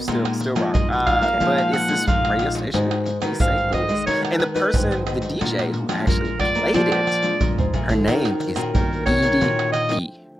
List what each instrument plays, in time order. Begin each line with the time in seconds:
0.08 nylon-string guitar A#2 G#3 D#4 F4, pandeiro, tamborim, shaker, surdo
0.25 pandeiro, tamborim, shaker
0.41 pandeiro, shaker
0.55 nylon-string guitar F3 G#3 D#4 F4, pandeiro, tamborim, shaker
0.74 nylon-string guitar A#2 F3, clarinet D#5, pandeiro, shaker, surdo
0.92 pandeiro, shaker
1.06 nylon-string guitar G#3 D#4 F4, clarinet F5, pandeiro, tamborim, surdo
1.22 nylon-string guitar A#3, pandeiro, shaker
1.40 nylon-string guitar A#2 F3 G#3 D#4 F4, pandeiro, shaker, surdo
1.58 pandeiro, tamborim, shaker
1.73 clarinet F#5, pandeiro, tamborim, shaker
1.88 nylon-string guitar G#3 D#4 F4, pandeiro, shaker
2.07 nylon-string guitar A#2 F3, clarinet F5, pandeiro, shaker, surdo
2.25 pandeiro, tamborim, shaker
2.39 nylon-string guitar G#3 D#4 F4, pandeiro, tamborim, shaker
2.55 pandeiro, shaker
2.73 nylon-string guitar G#2 G#3 D#4 F#4 B4, pandeiro, tamborim, shaker, surdo
2.91 pandeiro, tamborim, shaker
3.06 pandeiro, shaker
3.22 nylon-string guitar D#3 D#4 F#4 B4, pandeiro, tamborim, shaker
3.40 nylon-string guitar G#2 D#3, clarinet F5, pandeiro, shaker, surdo
3.58 pandeiro, shaker
3.72 nylon-string guitar D#4 F#4 B4, clarinet D#5, pandeiro, tamborim, shaker, surdo
3.89 nylon-string guitar G#3, pandeiro, shaker
4.06 nylon-string guitar D#3 G#3 D#4 F#4 B4, clarinet C#5, pandeiro, shaker, surdo
4.25 pandeiro, tamborim, shaker
4.39 clarinet B4, pandeiro, tamborim
4.54 nylon-string guitar D#4 F#4 B4, clarinet B4, pandeiro, shaker
4.73 nylon-string guitar G#2 D#3, pandeiro, shaker, surdo
4.92 pandeiro, tamborim, shaker
5.06 nylon-string guitar D#4 F#4 B4, pandeiro, tamborim, shaker
5.22 pandeiro, shaker
5.41 nylon-string guitar A#2 G#3 D4 F4, pandeiro, tamborim, shaker, surdo
5.59 pandeiro, tamborim, shaker
5.74 pandeiro
5.88 nylon-string guitar F3 G#3 D4 F4, pandeiro, tamborim, shaker
6.07 nylon-string guitar A#2 F3, clarinet A#4, pandeiro, shaker, surdo
6.25 pandeiro, shaker
6.40 nylon-string guitar G#3 D4 F4, clarinet D5, pandeiro, tamborim, surdo
6.55 nylon-string guitar A#3, pandeiro, shaker
6.74 nylon-string guitar A#2 F3 G#3 D4 F4, clarinet D5, pandeiro, tamborim, shaker, surdo
6.92 pandeiro, tamborim, shaker
7.07 pandeiro, tamborim, shaker
7.22 nylon-string guitar G#3 D4 F4, pandeiro, shaker
7.41 nylon-string guitar A#2 F3, pandeiro, shaker, surdo
7.58 nylon-string guitar G#2, surdo, pandeiro, shaker
7.73 nylon-string guitar A#2 G#3 D4 F4, pandeiro, shaker, surdo
7.89 nylon-string guitar D3, pandeiro, shaker, surdo
8.08 nylon-string guitar D#3 C#4 F#4 A#4, pandeiro, tamborim, shaker, surdo
8.25 pandeiro, tamborim, shaker
8.40 pandeiro, shaker
8.56 nylon-string guitar A#2 C#4 F#4 A#4, pandeiro, tamborim, shaker
8.74 nylon-string guitar A#2 D#3, clarinet A#4, pandeiro, shaker, surdo
8.93 pandeiro, shaker
9.06 nylon-string guitar C#4 F#4 A#4, clarinet C#5, pandeiro, tamborim, shaker, surdo
9.23 nylon-string guitar D#3, pandeiro, shaker
9.41 nylon-string guitar A#2 D#3 C#4 F#4 A#4, pandeiro, shaker, surdo
9.59 pandeiro, tamborim, shaker
9.72 clarinet D#5, pandeiro, tamborim, shaker
9.89 nylon-string guitar C#4 F#4 A#4, pandeiro, shaker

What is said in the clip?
still still wrong. Uh, Okay. But it's this radio station in East St. Louis, and the person, the DJ who actually played it, her name is Edie B.